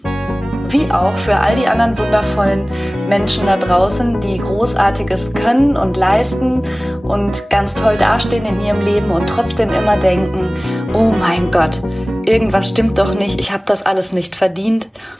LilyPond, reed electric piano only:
\new Staff \with { instrumentName = "Reed electric piano" } { \time 4/4 \key fis \major \tempo 4 = 125 << { r1 | r1 | r1 | r2. dis''8 b'8~ |
b'8 r2. r8 | r1 | r1 | } \\ { <fis ais cis' fis' ais'>8 <fis ais cis' fis' ais'>8 <fis ais cis' fis' ais'>8 <fis ais cis' fis' ais'>8 <fis ais cis' fis' cis''>8 <fis ais cis' fis' ais'>8 <fis ais cis' fis' ais'>8 <fis ais cis' fis' ais'>8 | <fis b dis' fis' b'>8 <fis b dis' fis' b'>8 <fis b dis' fis' b'>8 <fis b dis' fis' b'>8 <fis b dis' fis' b'>8 <fis b dis' fis' b'>8 <fis b dis' fis' b'>8 <fis b dis' fis' b'>8 | <gis b dis' gis' b'>8 <gis b dis' gis' b'>8 <gis b dis' gis' b'>8 <gis b dis' gis' b'>8 <gis b dis' gis' b'>8 <gis b dis' gis' b'>8 <gis b dis' gis' b'>8 <gis b dis' gis' b'>8 | <fis b dis' fis' b'>8 <fis b dis' fis' b'>8 <fis b dis' fis' b'>8 <fis b dis' fis' b'>8 <fis b dis' fis' b'>8 <fis b dis' fis' b'>8 r4 |
<fis ais cis' fis' ais'>8 <fis ais cis' fis' ais'>8 <fis ais cis' fis' ais'>8 <fis ais cis' fis' ais'>8 <fis ais cis' fis' ais'>8 <fis ais cis' fis' ais'>8 <fis ais cis' fis' ais'>8 <fis ais cis' fis' ais'>8 | <fis b dis' fis' b'>8 <fis b dis' fis' b'>8 <fis b dis' fis' b'>8 <fis b dis' fis' b'>8 <fis b dis' fis' b'>8 <fis b dis' fis' b'>8 <fis b dis' fis' b'>8 <fis b dis' fis' b'>8 | <fis ais cis' fis' ais'>8 <fis ais cis' fis' ais'>8 <fis ais cis' fis' ais'>8 <fis ais cis' fis' ais'>8 <fis ais cis' fis' ais'>8 <fis ais cis' fis' ais'>8 <fis ais cis' fis' ais'>8 <fis ais cis' fis' ais'>8 | } >> }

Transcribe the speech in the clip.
wie auch für all die anderen wundervollen Menschen da draußen, die Großartiges können und leisten und ganz toll dastehen in ihrem Leben und trotzdem immer denken, oh mein Gott, irgendwas stimmt doch nicht, ich habe das alles nicht verdient,